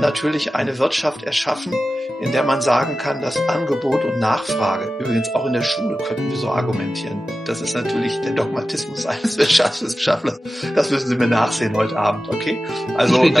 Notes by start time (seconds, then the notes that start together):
Already playing: C#5
0.05 A2 E4
0.60 A2
0.98 E4
1.15 A2
1.53 C#4
1.71 A2 C5
2.09 E4
2.25 E3 E4 G#4 D5
2.63 G#4
2.80 E3 E5
3.20 G#4
3.35 E3 C5
3.72 B4
3.92 E3 C5
4.30 E4
4.48 D3 A3 A4 D5
4.86 A4
5.04 D3 E5
5.60 D3 D5
5.99 A4
6.17 C#3 F#4
6.54 B2
6.73 A2 E3 C#4 E4 A4
7.28 A2 C#5
7.64 A4
7.84 A2 G4
8.22 C#4
8.41 A2 C#4
8.78 G#4
8.97 E3 B3
9.32 A3
9.43 B3
9.51 E3
9.89 B3
10.06 E3
10.45 B3
10.63 E3 B3 G4
11.01 G#4
11.19 A2 E3 C#4 E4 A4
11.57 E4
11.74 A2 C#5
12.13 E4
12.31 A2 A4
12.69 G4
12.86 A2 G4
13.25 A4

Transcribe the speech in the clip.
natürlich eine Wirtschaft erschaffen, in der man sagen kann, dass Angebot und Nachfrage, übrigens auch in der Schule könnten wir so argumentieren. Das ist natürlich der Dogmatismus eines Wirtschaftswissenschaftlers. Das müssen Sie mir nachsehen heute Abend, okay? Also ich bin äh,